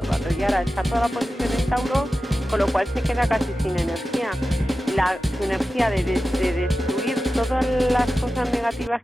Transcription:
Already playing: G#1 B3 F#4 G#4 A#4
0.03 snare
0.12 kick, closed hi-hat
0.20 snare
0.30 kick, closed hi-hat
0.38 F#1, snare
0.49 snare, closed hi-hat
0.67 B1, kick, closed hi-hat
0.75 closed hi-hat
0.85 kick, closed hi-hat
0.94 snare
1.04 closed hi-hat
1.12 snare
1.21 snare, closed hi-hat
1.30 snare
1.39 G#1, snare, closed hi-hat
1.44 snare, closed hi-hat
1.49 snare, closed hi-hat
1.52 snare, closed hi-hat
1.58 kick, closed hi-hat
1.68 kick
1.77 snare, closed hi-hat
1.85 snare
1.94 kick, closed hi-hat
2.04 snare
2.12 kick, closed hi-hat
2.23 snare
2.31 C2 D4 D#4 C5, kick, closed hi-hat
2.40 snare
2.49 closed hi-hat
2.59 snare
2.68 snare, closed hi-hat
2.77 snare
2.85 C2, closed hi-hat
2.95 snare
3.04 kick, closed hi-hat
3.13 snare
3.22 kick, closed hi-hat
3.32 A#1, snare
3.41 snare, closed hi-hat
3.59 D#2, kick, closed hi-hat
3.68 closed hi-hat
3.78 kick, closed hi-hat
3.87 snare
3.96 closed hi-hat
4.05 snare
4.13 snare, closed hi-hat
4.23 snare
4.32 C2, closed hi-hat
4.42 snare
4.51 kick, closed hi-hat
4.60 kick
4.69 snare, closed hi-hat
4.78 snare
4.87 snare, closed hi-hat
4.97 kick
5.06 closed hi-hat
5.23 B1 D4 A4 B4 C#5, kick, closed hi-hat
5.33 snare
5.42 closed hi-hat
5.52 snare
5.60 snare, closed hi-hat
5.69 snare
5.78 B1, snare, closed hi-hat
5.87 snare
5.97 kick, closed hi-hat
6.06 snare
6.15 snare, closed hi-hat
6.24 A1, snare, closed hi-hat
6.33 snare, closed hi-hat
6.43 snare, closed hi-hat
6.52 D2
6.70 kick, closed hi-hat
6.79 snare
6.88 snare, closed hi-hat
6.97 snare, closed hi-hat
7.07 snare, closed hi-hat
7.16 snare, closed hi-hat
7.25 B1, snare, closed hi-hat
7.34 snare, closed hi-hat
7.43 closed hi-hat
7.61 A1, snare, closed hi-hat
7.70 F#1, snare
7.80 snare, closed hi-hat
7.89 snare, closed hi-hat
7.99 snare, closed hi-hat
8.07 snare, closed hi-hat
8.16 A#1 C#4 G#4 A#4 C5, kick, closed hi-hat
8.26 snare
8.35 closed hi-hat
8.44 snare
8.53 snare, closed hi-hat
8.62 snare
8.71 A#1, closed hi-hat
8.80 snare

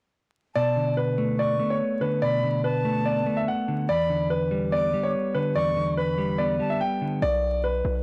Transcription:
0.55 B2 D5 A5
0.76 D3
0.97 B4
1.18 A3
1.38 B3 D5 C#6
1.59 A3
1.70 C#5
2.01 D3 B4
2.22 B2 D5 B5
2.43 D3
2.64 B4 A5
2.85 A3
3.05 B3 D5
3.26 A3
3.37 E5
3.48 F#5
3.68 D3
3.89 E2 D5 B5
4.10 D3
4.30 B4
4.51 G3
4.72 B3 D5 D6
4.93 G3
5.03 C#5
5.34 D3 B4
5.55 E2 D5 C#6
5.76 D3
5.97 B4 B5
6.18 G3
6.38 B3 D5
6.59 G3 A5
6.70 E5
6.81 G5
7.01 D3
7.22 B1 D5
7.64 B4
7.85 B1

